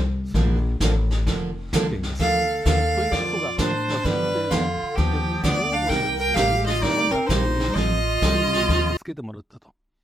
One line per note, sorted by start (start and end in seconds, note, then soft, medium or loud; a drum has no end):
0.00 0.33 C2 loud
0.34 0.79 A#1 medium
0.34 0.57 D3 medium
0.34 0.57 F3 medium
0.34 0.57 A#3 medium
0.34 0.58 D4 medium
0.34 0.58 A4 medium
0.34 brush sweep medium
0.34 kick soft
0.34 snare medium
0.80 1.26 A1 loud
0.80 0.93 D3 medium
0.80 0.93 F3 medium
0.80 0.93 A#3 medium
0.80 0.93 D4 medium
0.80 0.93 A4 medium
0.80 kick soft
0.80 snare medium
0.80 hi-hat pedal medium
1.11 snare soft
1.26 1.72 F1 medium
1.26 1.49 D3 soft
1.26 1.50 F3 medium
1.26 1.50 A#3 medium
1.26 1.50 D4 medium
1.26 1.50 A4 medium
1.26 brush sweep medium
1.26 kick soft
1.26 snare medium
1.73 2.18 C2 loud
1.73 1.85 D3 medium
1.73 1.85 F3 medium
1.73 1.86 A#3 medium
1.73 1.86 D4 medium
1.73 1.86 A4 medium
1.73 kick soft
1.73 snare medium
1.73 hi-hat pedal medium
2.03 snare soft
2.19 2.64 D2 medium
2.19 2.42 D3 medium
2.19 2.42 F3 medium
2.19 2.42 A#3 medium
2.19 2.42 D4 medium
2.19 2.42 A4 medium
2.19 2.63 A4 medium
2.19 2.63 F5 loud
2.19 brush sweep soft
2.19 kick soft
2.19 snare soft
2.65 3.11 D#2 medium
2.65 2.78 D3 medium
2.65 2.78 F3 medium
2.65 2.78 A#3 medium
2.65 2.78 D4 medium
2.65 3.14 A4 medium
2.65 2.78 A4 medium
2.65 3.13 F5 loud
2.65 kick soft
2.65 snare medium
2.65 hi-hat pedal medium
3.12 3.57 F2 medium
3.12 3.34 D3 soft
3.12 3.35 F3 soft
3.12 3.35 A#3 medium
3.12 3.35 D4 medium
3.12 3.58 F4 medium
3.12 3.35 A4 medium
3.12 3.58 D5 loud
3.12 brush sweep medium
3.12 kick soft
3.12 snare soft
3.58 4.03 A2 medium
3.58 3.71 D3 medium
3.58 3.71 F3 medium
3.58 3.71 A#3 medium
3.58 4.05 D4 medium
3.58 3.71 D4 medium
3.58 3.71 A4 medium
3.58 4.06 C5 medium
3.58 kick soft
3.58 snare medium
3.58 hi-hat pedal medium
3.89 snare soft
4.04 4.50 G2 medium
4.04 4.27 D3 medium
4.04 4.27 F3 medium
4.04 4.52 G3 medium
4.04 4.27 B3 medium
4.04 4.27 D4 medium
4.04 4.28 G4 medium
4.04 4.52 B4 loud
4.04 brush sweep medium
4.04 kick soft
4.04 snare soft
4.50 4.79 F2 loud
4.50 4.98 D3 medium
4.50 4.63 D3 medium
4.50 4.63 F3 medium
4.50 4.63 B3 medium
4.50 4.63 D4 medium
4.50 4.97 F4 medium
4.50 4.63 G4 medium
4.50 kick soft
4.50 snare medium
4.50 hi-hat pedal medium
4.82 muted upright bass stroke soft
4.95 5.43 D#2 medium
4.95 5.20 D3 medium
4.95 5.43 F3 medium
4.95 5.20 F3 medium
4.95 5.20 B3 soft
4.95 5.20 D4 medium
4.95 5.43 G4 loud
4.95 5.20 G4 medium
4.95 brush sweep soft
4.95 kick soft
4.95 snare soft
5.43 5.89 D2 loud
5.43 5.56 D3 medium
5.43 5.56 F3 medium
5.43 5.74 B3 medium
5.43 5.56 B3 medium
5.43 5.56 D4 medium
5.43 5.56 G4 medium
5.43 5.75 D5 loud
5.43 kick soft
5.43 snare medium
5.43 hi-hat pedal medium
5.73 5.91 D4 medium
5.73 5.91 F5 loud
5.89 6.35 C2 medium
5.89 6.12 C3 medium
5.89 6.12 G3 medium
5.89 6.13 A#3 medium
5.89 6.13 D#4 medium
5.89 6.13 G4 medium
5.89 6.20 A#4 loud
5.89 6.18 G5 loud
5.89 brush sweep soft
5.89 kick soft
5.89 snare soft
6.19 6.37 A#4 medium
6.19 6.36 G5 loud
6.35 6.82 A1 loud
6.35 6.48 C3 medium
6.35 6.49 G3 medium
6.35 6.49 A#3 medium
6.35 6.49 D#4 medium
6.35 6.65 G4 medium
6.35 6.49 G4 medium
6.35 6.66 F5 loud
6.35 kick soft
6.35 snare medium
6.35 hi-hat pedal medium
6.66 6.83 F4 medium
6.66 6.84 D#5 loud
6.66 snare soft
6.81 7.11 G1 medium
6.81 7.05 C3 medium
6.81 7.05 G3 soft
6.81 7.06 A#3 medium
6.81 7.13 D#4 medium
6.81 7.06 D#4 soft
6.81 7.06 G4 medium
6.81 7.13 D5 loud
6.81 brush sweep soft
6.81 kick soft
6.81 snare soft
7.11 7.28 C4 medium
7.11 7.28 A#4 medium
7.11 muted upright bass stroke soft
7.27 7.74 A#1 medium
7.27 7.41 C3 medium
7.27 7.42 G3 medium
7.27 7.42 A#3 medium
7.27 7.77 D#4 medium
7.27 7.42 D#4 medium
7.27 7.76 C5 medium
7.27 kick soft
7.27 snare medium
7.27 hi-hat pedal medium
7.31 7.42 G4 medium
7.60 snare soft
7.74 8.21 A1 medium
7.74 7.98 F3 medium
7.74 7.98 C4 medium
7.74 7.99 D#4 medium
7.74 8.97 F4 loud
7.74 7.99 A4 medium
7.74 8.97 D#5 loud
7.74 brush sweep soft
7.74 kick soft
7.74 snare soft
8.22 8.67 C2 loud
8.22 8.34 F3 medium
8.22 8.34 C4 medium
8.22 8.34 D#4 medium
8.22 8.35 A4 medium
8.22 kick soft
8.22 snare medium
8.22 hi-hat pedal medium
8.53 snare soft
8.68 8.97 D#2 medium
8.68 8.91 F3 medium
8.68 8.91 C4 soft
8.68 8.91 D#4 medium
8.68 8.91 A4 medium
8.68 brush sweep soft
8.68 kick soft
8.68 snare soft